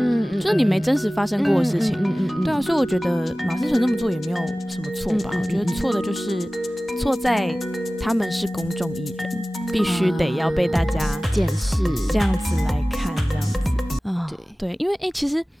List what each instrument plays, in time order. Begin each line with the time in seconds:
0.11 cabasa
0.24 cabasa
0.35 cabasa
0.48 marimba D#3, cabasa
0.59 cabasa
0.72 cabasa
0.84 cabasa
0.96 marimba F#4, cabasa
1.08 cabasa
1.21 cabasa
1.32 cabasa
1.45 marimba D#3, cabasa
1.56 cabasa
1.80 marimba F#3, cabasa
1.93 marimba F#4, cabasa
2.05 marimba B3, cabasa
2.18 cabasa
2.29 marimba D#4, cabasa
2.42 cabasa
2.53 cabasa
2.66 marimba F#4, cabasa
2.78 cabasa
2.91 marimba F#4, cabasa
3.02 marimba B3, cabasa
3.26 cabasa
3.39 marimba F#3, cabasa
3.50 marimba B3, cabasa
3.63 marimba B4
3.74 marimba F#4, cabasa
3.87 marimba A#4, cabasa
3.99 cabasa
4.12 cabasa
4.23 cabasa
4.35 marimba F#3, cabasa
4.47 cabasa
4.60 cabasa
4.71 cabasa
4.84 marimba A#4, cabasa
4.95 cabasa
5.08 cabasa
5.19 cabasa
5.32 marimba F#3, cabasa
5.44 cabasa
5.68 marimba A#3, cabasa
5.81 marimba A#4, cabasa
5.92 marimba D#4, cabasa
6.05 cabasa
6.16 marimba F#4, cabasa
6.29 cabasa
6.40 cabasa
6.53 marimba A#4, cabasa
6.64 cabasa
6.77 marimba A#4, cabasa
6.88 marimba B3, cabasa
7.13 cabasa
7.25 marimba F#3, cabasa
7.37 marimba B3, cabasa
7.50 marimba B4
7.61 marimba F#4, cabasa
7.74 marimba A#4, cabasa
7.86 cabasa
7.98 cabasa
8.10 cabasa
8.22 marimba F#3, cabasa
8.34 cabasa
8.47 cabasa
8.58 cabasa
8.71 marimba A#4, cabasa
8.82 cabasa
8.95 cabasa
9.07 cabasa
9.19 marimba F#3, cabasa
9.31 cabasa
9.44 cabasa
9.55 marimba A#3, cabasa
9.68 marimba A#4, cabasa
9.79 marimba D#4
10.03 marimba F#4
10.40 marimba A#4
10.64 marimba A#4
10.75 sub bass G#1, marimba G#3, kick, closed hi-hat, mid tom, cabasa
10.89 cross-stick
11.00 sub bass D#1, open hi-hat, cabasa
11.13 closed hi-hat, cabasa
11.24 sub bass G#2, kick, cross-stick, clap, closed hi-hat, cabasa
11.37 closed hi-hat
11.48 cross-stick, open hi-hat, cabasa
11.61 sub bass F#1, closed hi-hat, cabasa
11.72 marimba C#4, kick, closed hi-hat, cabasa
11.85 marimba D#4, cross-stick, closed hi-hat, mid tom, cabasa
11.96 sub bass F#1, open hi-hat, cabasa
12.09 sub bass F#1, cross-stick, closed hi-hat, cabasa
12.21 marimba G#3, kick, clap, closed hi-hat, cabasa
12.34 cross-stick, closed hi-hat, cabasa
12.45 sub bass D#2, marimba B3, open hi-hat, cabasa
12.58 sub bass G#1, marimba G#3, cabasa
12.69 sub bass G#1, marimba B3, kick, cross-stick, closed hi-hat, mid tom, cabasa
12.93 sub bass D#1, marimba C#4, cross-stick, open hi-hat, cabasa
13.06 closed hi-hat, cabasa
13.17 sub bass G#2, kick, clap, closed hi-hat, cabasa
13.30 marimba F#3, cross-stick, closed hi-hat, cabasa
13.42 open hi-hat, cabasa
13.55 sub bass F#1, cross-stick, closed hi-hat, cabasa
13.66 marimba B3, kick, closed hi-hat, mid tom, cabasa
13.79 cross-stick, closed hi-hat, cabasa
13.90 sub bass F#1, marimba C#4, mid tom, open hi-hat, cabasa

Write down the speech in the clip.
嗯嗯，就是你没真实发生过的事情，嗯嗯嗯，对啊，所以我觉得马思纯这么做也没有什么错吧。我觉得错的就是错在他们是公众艺人，必须得要被大家检视这，样子来看，这样子啊，对对，因为诶，其实